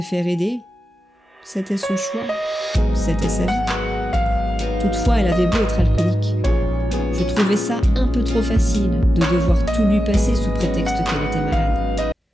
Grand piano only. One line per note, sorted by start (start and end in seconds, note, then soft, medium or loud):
0.00 1.79 G#5 medium
1.83 2.31 C#5 medium
2.29 3.44 D#5 medium
3.48 4.10 F#5 loud
4.13 5.29 F5 loud
5.32 5.94 D#5 loud
5.98 6.08 D#5 medium
6.44 7.33 C#5 medium
9.21 9.64 C#5 medium
9.68 10.90 D#5 loud
10.86 11.54 F#5 loud
11.52 12.00 F5 loud
11.98 12.12 D#5 loud